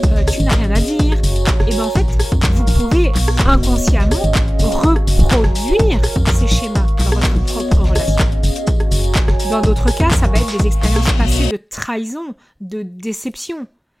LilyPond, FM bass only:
\new Staff \with { instrumentName = "FM bass" } { \clef bass \time 4/4 \key bes \minor \tempo 4 = 125 des,8 r16 aes,,8 r16 ges,,16 r8. ges,,8 r16 ges,,16 r8 | bes,,8 r16 f,8 r16 bes,,16 r8. ces,8 r16 ges,,8 r16 | des,8 r16 aes,,8 r16 ges,,16 r8. ges,,8 r16 ges,,16 r8 | bes,,8 r16 f,8 r16 bes,,16 r8. ces,8 r16 ces,16 r8 |
des,8 r16 aes,,8 r16 ges,,16 r8. ges,,8 r16 ges,,16 r8 | bes,,8 r16 f,8 r16 bes,,16 r8. ces,8 r16 ces,8 r16 | }